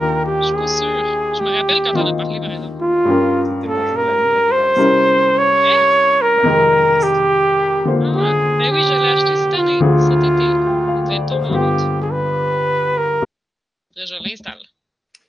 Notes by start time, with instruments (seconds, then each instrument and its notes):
Already playing: upright piano D#2 D#3 D4 F4 A#4 G5, trumpet A#4
0.26 trumpet G4
0.54 trumpet G#4
1.40 trumpet G4
1.94 upright piano D#3 C4 D#4 F4, trumpet F4
2.01 trumpet D#4
2.81 trumpet F4
3.05 upright piano G2 G3 C#4
3.09 upright piano F4 A#4
3.68 trumpet A4
3.96 trumpet A#4
4.51 trumpet C5
4.76 upright piano C3 G3 C#4 E4 A#4
5.38 trumpet C#5
6.21 trumpet A#4
6.43 upright piano F2 C3 D#3 G#3
6.47 upright piano A#4 G5
7.03 trumpet G4
7.85 upright piano D3 A#3 F4 C5
8.16 trumpet G#4
8.71 trumpet G4
9.57 trumpet F4
9.80 upright piano D2 D3 C4 F4 G#4
9.87 trumpet F4
10.66 upright piano G5
10.88 upright piano F5
11.10 upright piano D5
11.31 upright piano C5
11.49 upright piano G2 D3 B3 F4
11.54 trumpet G4, upright piano G4
12.02 trumpet G#4
12.11 trumpet B4
12.98 trumpet A#4
13.22 upright piano C2 G2